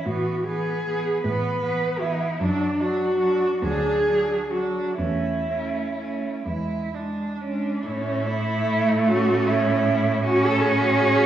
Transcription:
cello
0.06 A2 E3 B3 F#4
0.45 E3 B3 G#4
0.86 E3 B3
1.24 A2 E3 B3 B4
1.62 E3 B3
2.00 E3 B3 E4
2.41 F#2 F#3 D4
2.79 F#3 D4 F#4
3.19 F#3 D4
3.61 D2 F#3 D4 G#4
4.06 F#3 D4
4.51 F#3 D4 F#4
4.98 E2 A3 C#4 E4
5.48 A3 C#4
5.97 A3 C#4
6.46 E2 G#3 E4
6.95 G#3 D4
7.41 G#3 C#4 D4
7.86 A2 A3 C#4 E4
8.27 E4
9.07 C#4 F#4
9.47 E4
10.25 C#4 F#4
10.46 A4
10.62 G#4

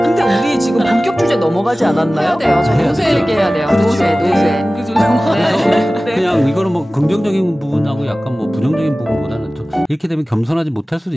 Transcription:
grand piano
Already playing: A#2 A#4 C5 F5
0.20 A#4 C5 G5
0.52 F3 A#3 C4
0.84 F5
1.16 A#2 G4 A#4 D5
1.81 G3 A#3 D4
2.44 D2 A4 F5
3.05 F3 D4 E4 E5
3.37 D5
3.68 G2 G4 A#4 E5
4.00 F5
4.32 G3 A#3 D4 A#4 D5 G5
4.96 A2 F5 A5
5.00 D5
5.62 F3 A3 D4 A4 D5 F5
6.30 A2 A4 C#5 E5
7.02 E3 A3 C#4
7.73 A2
8.07 C5
8.41 G3 A3 C4
8.73 D5
9.06 D2 A4 E5
9.73 E3 F#3 D4 F#5

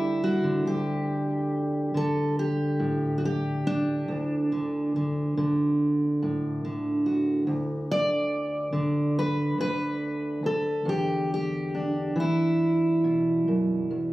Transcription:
steel-string acoustic guitar
Already playing: D2 D3 G3 E4 G4
0.23 G3 F#4
0.44 D3
0.65 D2 G4
1.94 D3 A4
2.39 G4
2.79 A2
3.18 F#4
3.25 G4
3.67 D4
4.08 D2
4.52 D3
4.96 D3
5.37 D3
6.22 A2
6.65 D3
7.06 F#4
7.47 D2
7.91 D5
8.73 D3
9.19 B4
9.58 D2 B4
10.44 D2 A4
10.85 E2 G4
11.34 G4
11.75 D4
12.16 E3
12.20 E4
13.04 B2
13.48 F#2
13.91 E2

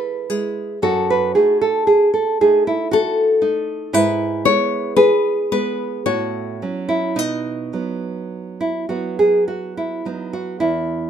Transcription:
nylon-string guitar
Already playing: G#3 E4 A4 B4
0.30 G#3 E4 G#4
0.82 F#2 F#4 A4
1.10 B4
1.35 A3 D#4 G#4
1.61 A4
1.87 G#4
2.14 A4
2.41 A3 D#4 G#4
2.67 E4
2.91 F#4 A4
3.42 A3 D#4
3.93 G#2 E4 B4
4.45 G#3 B3 C#5
4.96 G#4 B4
5.52 G#3 B3 B4
6.06 A2 F#4 C#5
6.62 F#3 C#4
6.89 E4
7.16 B2 D#4 D#5
7.73 F#3 B3
8.61 E4
8.89 F#3 B3 F#4
9.19 G#4
9.48 F#4
9.77 E4
10.05 F#3 B3 D#4
10.33 F#4
10.60 E2 E4

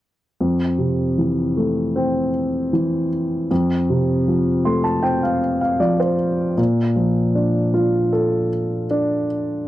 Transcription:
grand piano
0.41 F2
0.78 C3
1.18 E3
1.57 A3
1.96 C4
2.73 E3
3.51 F2
3.90 C3
4.28 F3
4.65 A3 C6
4.84 A5
5.03 C4 G5
5.23 F5
5.61 F5
5.80 F3 D5
6.00 C5
6.57 A#2
6.96 F3
7.35 D4
7.74 F4
8.13 A4
8.91 D4

